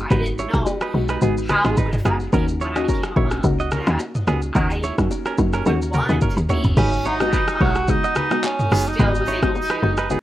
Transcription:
0.10 log drum bass G#1, synth pluck G#3 B3 D#4 F#4, clean electric guitar D#4 B4, kick, low conga, shaker
0.26 shaker
0.39 clean electric guitar E4 C#5, low bongo, shaker
0.53 log drum bass B1, synth pluck G#3 B3 D#4 F#4, kick, cross-stick, shaker
0.66 high bongo, shaker
0.81 clean electric guitar D#4 B4, cross-stick, shaker
0.94 log drum bass B1, synth pluck G#3 B3 D#4 F#4, low bongo
1.09 clean electric guitar D#4 B4, cross-stick, shaker
1.21 log drum bass G#1, synth pluck G#3 B3 D#4 F#4, clean electric guitar B3 G#4, low conga, shaker
1.37 shaker
1.49 clean electric guitar D#4 B4, cross-stick, low conga, shaker
1.64 log drum bass G#1, synth pluck G#3 B3 D#4 F#4, clean electric guitar B3 G#4, cross-stick, low bongo, shaker
1.77 log drum bass G#1, clean electric guitar D#4 B4, kick, high bongo, shaker
1.93 mid tom, shaker
2.05 log drum bass F#1, synth pluck G#3 B3 D#4 F#4, clean electric guitar B3 G#4, cross-stick, high bongo, shaker
2.20 shaker
2.33 log drum bass D#2, synth pluck A#3 C#4 D#4 F#4, clean electric guitar C#4 A#4, kick, low conga, shaker
2.48 shaker
2.61 clean electric guitar E4 C#5, low bongo, shaker
2.76 synth pluck A#3 C#4 D#4 F#4, clean electric guitar F#4 D#5, cross-stick, shaker
2.88 clean electric guitar C#4 A#4, kick, high bongo, shaker
3.03 cross-stick, shaker
3.16 log drum bass A#1, synth pluck A#3 C#4 D#4 F#4, clean electric guitar E4 C#5, kick, low bongo
3.31 cross-stick, shaker
3.44 log drum bass C#2, synth pluck A#3 C#4 D#4 F#4, kick, low conga, shaker
3.60 clean electric guitar F#4 D#5, shaker
3.71 clean electric guitar C#4 A#4, cross-stick, low conga, shaker
3.87 log drum bass D#2, synth pluck A#3 C#4 D#4 F#4, cross-stick, low bongo, shaker
3.99 high bongo, shaker
4.15 mid tom, shaker
4.27 log drum bass C#2, synth pluck A#3 C#4 D#4 F#4, clean electric guitar B3 G#4, cross-stick, high bongo, shaker
4.42 shaker
4.55 log drum bass D#2, synth pluck A#3 C#4 D#4 F#4, clean electric guitar C#4 A#4, kick, low conga, shaker
4.70 shaker
4.83 clean electric guitar E4 C#5, low bongo, shaker
4.98 log drum bass F#2, synth pluck A#3 C#4 D#4 F#4, kick, cross-stick, shaker
5.11 high bongo, shaker
5.26 clean electric guitar C#4 A#4, cross-stick, shaker
5.38 log drum bass F#2, synth pluck A#3 C#4 D#4 F#4, kick, low bongo, shaker
5.53 clean electric guitar C#4 A#4, cross-stick, shaker
5.66 log drum bass D#2, synth pluck A#3 C#4 D#4 F#4, clean electric guitar F#4 C#5, high tom, low conga, shaker
5.82 shaker
5.94 clean electric guitar C#4 A#4, mid tom, low conga, shaker
6.09 log drum bass D#2, synth pluck A#3 C#4 D#4 F#4, clean electric guitar B3 G#4, mid tom, low bongo, shaker
6.22 clean electric guitar C#4 A#4, kick, mid tom, high bongo, shaker
6.37 log drum bass D#2, shaker
6.49 synth pluck A#3 C#4 D#4 F#4, clean electric guitar E4 C#5, floor tom, high bongo, shaker
6.64 log drum bass F#1, floor tom, shaker
6.77 log drum bass G#1, synth pluck G#3 B3 D#4 F#4, tenor saxophone C#4, clean electric guitar D#4 B4, kick, crash, low conga, shaker
6.93 shaker
7.05 tenor saxophone D#4, clean electric guitar E4 C#5, low bongo, shaker
7.20 synth pluck G#3 B3 D#4 F#4, clean electric guitar F#4 D#5, cross-stick, low bongo, shaker
7.33 clean electric guitar D#4 B4, kick, high bongo, shaker
7.48 cross-stick, shaker
7.60 log drum bass B1, synth pluck G#3 B3 D#4 F#4, clean electric guitar E4 C#5, tenor saxophone F#4, kick, low bongo
7.75 cross-stick, shaker
7.88 synth pluck G#3 B3 D#4 F#4, tenor saxophone D#4, kick, low conga, shaker
8.04 clean electric guitar F#4 D#5, shaker
8.16 clean electric guitar D#4 B4, cross-stick, low conga, shaker
8.31 synth pluck G#3 B3 D#4 F#4, cross-stick, high bongo, low bongo, shaker
8.44 tenor saxophone C#4, clap, high bongo, shaker
8.59 mid tom, shaker
8.71 log drum bass F#1, synth pluck G#3 B3 D#4 F#4, clean electric guitar B3 G#4, cross-stick, high bongo, shaker
8.86 tenor saxophone D#4, shaker
8.99 log drum bass G#1, synth pluck G#3 B3 D#4 F#4, clean electric guitar D#4 B4, kick, low conga, shaker
9.15 shaker
9.28 clean electric guitar E4 C#5, low bongo, shaker
9.42 synth pluck G#3 B3 D#4 F#4, kick, cross-stick, low bongo, shaker
9.55 high bongo, shaker
9.70 clean electric guitar D#4 B4, cross-stick, shaker
9.82 log drum bass F#1, synth pluck G#3 B3 D#4 F#4, low bongo
9.97 clean electric guitar D#4 B4, cross-stick, shaker
10.10 synth pluck G#3 B3 D#4 F#4, clean electric guitar B3 G#4, low conga, shaker

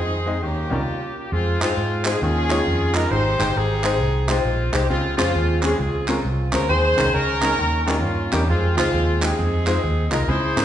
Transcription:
Already playing: upright piano D#3, horn section G#4, string section C5 D#5 C6
0.00 fingered electric bass F2, horn section C4 D#4
0.26 upright piano G#3 C4 D#4 D#5
0.43 fingered electric bass D#2, upright piano D#3, horn section A#3 C#4 G4, string section C#5 D#5 G5 A#5
0.70 fingered electric bass C#2, upright piano G3 C#4 D#4 A#4, horn section A#3 C#4 F4
1.17 horn section G4
1.32 fingered electric bass F2, horn section G#3 C4 F4
1.61 fingered electric bass G2, upright piano G#3 D#4 F4 C5, horn section G#3 C4 F4, clap
1.77 fingered electric bass G#2
2.05 upright piano G#3 D#4 F4 C5, horn section G#4, clap
2.22 fingered electric bass D#2, upright piano D#3, horn section C#4 F4 G#4
2.50 upright piano G#3 D#4 F4 C#5, clap
2.67 fingered electric bass F2
2.94 upright piano G#3 D#4 F4 D#5, horn section A#4, clap
3.11 fingered electric bass G#1, upright piano G#2, horn section D#4 G4 C5
3.39 fingered electric bass G1, upright piano G#3 D#4 G4 C5, clap
3.56 fingered electric bass G#1, horn section C4 D#4 G#4
3.84 upright piano G#3 D#4 G4 C5, clap
4.00 fingered electric bass C2
4.28 upright piano G#3 D#4 G4 C5, horn section C4 F4, clap
4.45 fingered electric bass A#1
4.72 fingered electric bass C2, upright piano G#3 D#4 G4 C5, horn section G4, clap
4.89 fingered electric bass C#2, upright piano C#3, horn section G#3 C4 F4
5.17 fingered electric bass F2, upright piano G#3 C#4 F4 C5, horn section G#3 C4 F4, clap
5.35 fingered electric bass D#2
5.62 upright piano G#3 C#4 F4 G#4, horn section G#4, clap
5.79 fingered electric bass C#2, horn section C4 F4 G#4
6.08 upright piano G#3 C#4 F4 A#4, clap
6.25 fingered electric bass C2
6.53 fingered electric bass D2, upright piano G#3 C#4 F4 C5, horn section A#4, clap
6.69 fingered electric bass D#2, upright piano D#3, horn section G#4 C5
6.97 fingered electric bass C2, upright piano G#3 C#4 D#4 A#4, clap
7.14 fingered electric bass C#2, horn section C#4 A#4
7.42 upright piano G#3 C#4 D#4 A#4, clap
7.59 fingered electric bass D#2, upright piano D#3
7.87 upright piano G3 C#4 D#4 A#4, horn section A#3 C#4 F4, clap
8.04 fingered electric bass G2
8.32 fingered electric bass E2, upright piano G3 C#4 D#4 A#4, horn section G4, clap
8.49 fingered electric bass F2, horn section G#3 C4 F4
8.77 fingered electric bass C#2, upright piano G#3 D#4 F4 C5, horn section G#3 C4 F4, clap
8.94 fingered electric bass D#2
9.22 upright piano G#3 D#4 F4 G4, horn section G#4, clap
9.38 fingered electric bass F2, horn section C4 D#4 G#4
9.66 upright piano G#3 D#4 F4 C5, clap
9.84 fingered electric bass D#2
10.11 fingered electric bass C2, upright piano G#3 D#4 F4 D#5, horn section A#4, clap
10.28 fingered electric bass C#2, upright piano C#3, horn section E4 G#4 C5
10.56 fingered electric bass G#2, upright piano G#3 C#4 E4 A#4, clap

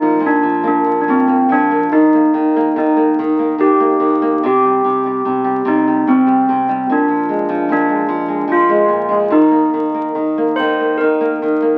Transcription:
Already playing: nylon-string guitar A#2 A#3, handbells D#4
0.02 nylon-string guitar F3
0.20 nylon-string guitar A#2
0.26 handbells D4
0.43 nylon-string guitar F3
0.63 nylon-string guitar A#3
0.68 handbells D4
0.86 nylon-string guitar F3
1.01 handbells D4
1.08 nylon-string guitar A#2, handbells C4
1.27 nylon-string guitar A#3
1.49 nylon-string guitar F3, handbells D4
1.71 nylon-string guitar A#3
1.92 nylon-string guitar D#3, handbells D#4
2.15 nylon-string guitar A#3
2.34 nylon-string guitar D#3
2.56 nylon-string guitar A#3
2.76 nylon-string guitar D#3, handbells D#4
2.97 nylon-string guitar A#3
3.19 nylon-string guitar D#3
3.39 nylon-string guitar A#3
3.58 nylon-string guitar D#3, handbells G4
3.80 nylon-string guitar A#3
4.00 nylon-string guitar D#3
4.22 nylon-string guitar A#3
4.43 nylon-string guitar C3, handbells G4
4.65 nylon-string guitar G3
4.84 nylon-string guitar C3
5.06 nylon-string guitar G3
5.25 nylon-string guitar C3
5.44 nylon-string guitar G3
5.65 nylon-string guitar C3, handbells D#4
5.88 nylon-string guitar G3
6.07 nylon-string guitar C3, handbells C4
6.27 nylon-string guitar G3
6.49 nylon-string guitar C3
6.69 nylon-string guitar G3
6.90 nylon-string guitar A#2, handbells D4
7.08 nylon-string guitar F3
7.29 nylon-string guitar G#3
7.49 nylon-string guitar F3
7.69 nylon-string guitar A#2, handbells D4
7.89 nylon-string guitar G#3
8.09 nylon-string guitar F3
8.28 nylon-string guitar G#3
8.48 nylon-string guitar F3
8.52 handbells F4
8.69 nylon-string guitar G#3
8.88 nylon-string guitar A#2
9.09 nylon-string guitar G#3
9.30 nylon-string guitar D#3, handbells D#4
9.51 nylon-string guitar A#3
9.74 nylon-string guitar D#3
9.94 nylon-string guitar A#3
10.15 nylon-string guitar D#3
10.38 nylon-string guitar A#3
10.56 nylon-string guitar D#3, handbells C5
10.80 nylon-string guitar A#3
10.98 nylon-string guitar D#3, handbells A#4
11.21 nylon-string guitar A#3
11.42 nylon-string guitar D#3
11.62 nylon-string guitar A#3

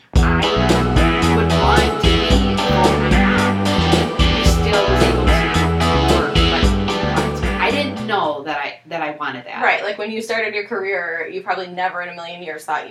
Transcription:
0.16 fingered electric bass E2, tonewheel organ G#4 F#5 E6, kick, closed hi-hat, tambourine
0.42 overdriven electric guitar E3 B3 E4 G#4, closed hi-hat
0.56 fingered electric bass B1
0.69 snare, closed hi-hat, tambourine
0.96 fingered electric bass E3, overdriven electric guitar E3 B3 E4 G#4, kick, closed hi-hat, tambourine
1.22 fingered electric bass E2, closed hi-hat, tambourine
1.49 overdriven electric guitar E3 B3 E4 G#4, closed hi-hat, tambourine
1.63 fingered electric bass C#2
1.76 snare, closed hi-hat, tambourine
2.03 fingered electric bass E2, overdriven electric guitar E3 B3 E4 G#4, kick, closed hi-hat, tambourine
2.30 fingered electric bass G2, tonewheel organ B4 G5 D6, kick, closed hi-hat, tambourine
2.57 overdriven electric guitar G3 B3 D4 G4, closed hi-hat
2.69 fingered electric bass D2
2.84 snare, closed hi-hat, tambourine
3.11 fingered electric bass G3, overdriven electric guitar G3 B3 D4 G4, kick, closed hi-hat, tambourine
3.37 fingered electric bass G2, closed hi-hat, tambourine
3.65 overdriven electric guitar G3 B3 D4 G4, closed hi-hat, tambourine
3.78 fingered electric bass E2, snare
3.92 snare, closed hi-hat, tambourine
4.19 fingered electric bass E2, overdriven electric guitar G3 B3 D4 G4, kick, closed hi-hat
4.46 fingered electric bass E2, tonewheel organ G#4 F#5 E6, kick, closed hi-hat, tambourine
4.73 overdriven electric guitar E3 B3 E4 G#4, closed hi-hat
4.88 fingered electric bass B1
5.00 snare, closed hi-hat, tambourine
5.27 fingered electric bass E3, overdriven electric guitar E3 B3 E4 G#4, kick, closed hi-hat, tambourine
5.54 fingered electric bass E2, closed hi-hat, tambourine
5.81 overdriven electric guitar E3 B3 E4 G#4, closed hi-hat, tambourine
5.94 fingered electric bass C#2
6.08 snare, closed hi-hat, tambourine
6.35 fingered electric bass E2, overdriven electric guitar E3 B3 E4 G#4, kick, closed hi-hat, tambourine
6.63 fingered electric bass G2, tonewheel organ B4 G5 D6, kick, closed hi-hat
6.88 overdriven electric guitar G3 B3 D4 G4, closed hi-hat
7.03 fingered electric bass D2
7.16 snare, closed hi-hat, tambourine
7.43 fingered electric bass G3, overdriven electric guitar G3 B3 D4 G4, kick, closed hi-hat, tambourine
7.70 fingered electric bass G2, closed hi-hat, tambourine
7.97 fingered electric bass B2, overdriven electric guitar G3 B3 D4 G4, closed hi-hat, tambourine
8.23 fingered electric bass A2, snare, closed hi-hat, tambourine
8.50 fingered electric bass G2, overdriven electric guitar G3 B3 D4 G4, kick, closed hi-hat, tambourine

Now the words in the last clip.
I would want to be a full time mom who still was able to work, but in the mm-hmm. pockets of my. I didn't know that I that I wanted that. Right, like when you started your career, you probably never in a million years thought